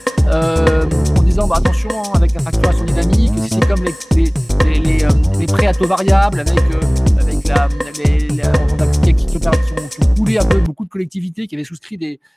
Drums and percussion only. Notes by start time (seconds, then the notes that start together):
0.07 cross-stick, closed hi-hat, shaker
0.18 kick, closed hi-hat, shaker
0.32 shaker
0.42 mid tom, open hi-hat
0.56 closed hi-hat, shaker
0.67 kick, cross-stick, closed hi-hat, shaker
0.81 shaker
0.91 mid tom, open hi-hat
1.05 closed hi-hat, shaker
1.16 kick, closed hi-hat, mid tom, shaker
1.30 shaker
1.41 open hi-hat
1.55 closed hi-hat, shaker
1.65 kick, cross-stick, closed hi-hat, shaker
1.80 shaker
1.90 cross-stick, open hi-hat
2.04 closed hi-hat, shaker
2.14 kick, closed hi-hat, shaker
2.29 shaker
2.39 mid tom, open hi-hat
2.53 closed hi-hat, shaker
2.64 kick, cross-stick, closed hi-hat, shaker
2.78 shaker
2.88 mid tom, open hi-hat
3.02 closed hi-hat, shaker
3.13 kick, closed hi-hat, shaker
3.26 open hi-hat, shaker
3.37 open hi-hat
3.51 closed hi-hat, shaker
3.62 kick, cross-stick, closed hi-hat, shaker
3.76 shaker
3.87 cross-stick, open hi-hat
4.00 closed hi-hat, shaker
4.11 kick, closed hi-hat, shaker
4.25 shaker
4.36 mid tom, open hi-hat
4.49 closed hi-hat, shaker
4.60 kick, cross-stick, closed hi-hat, shaker
4.75 shaker
4.85 mid tom, open hi-hat
4.99 closed hi-hat, shaker
5.09 kick, closed hi-hat, mid tom, shaker
5.24 shaker
5.34 open hi-hat
5.48 closed hi-hat, shaker
5.59 kick, cross-stick, closed hi-hat, shaker
5.73 shaker
5.83 cross-stick, open hi-hat
5.97 closed hi-hat, shaker
6.08 kick, closed hi-hat, shaker
6.22 shaker
6.32 mid tom, open hi-hat
6.46 closed hi-hat, shaker
6.57 kick, cross-stick, closed hi-hat, shaker
6.72 shaker
6.82 mid tom, open hi-hat
6.96 closed hi-hat, shaker
7.06 kick, closed hi-hat, shaker
7.20 open hi-hat, shaker
7.31 open hi-hat
7.45 closed hi-hat, shaker
7.56 kick, cross-stick, closed hi-hat, shaker
7.70 shaker
7.80 cross-stick, open hi-hat
7.94 closed hi-hat, shaker
8.05 kick, closed hi-hat, shaker
8.19 shaker
8.29 mid tom, open hi-hat
8.43 closed hi-hat, shaker
8.54 kick, cross-stick, closed hi-hat, shaker
8.69 shaker
8.79 mid tom, open hi-hat
8.93 closed hi-hat, shaker
9.03 kick, closed hi-hat, mid tom, shaker
9.18 shaker
9.28 open hi-hat
9.42 closed hi-hat, shaker
9.52 kick, cross-stick, closed hi-hat, shaker
9.67 shaker
9.77 cross-stick, open hi-hat
9.91 closed hi-hat, shaker
10.02 kick, closed hi-hat, shaker
10.16 shaker
10.26 mid tom, open hi-hat
10.40 closed hi-hat, shaker
10.51 kick, cross-stick, closed hi-hat, shaker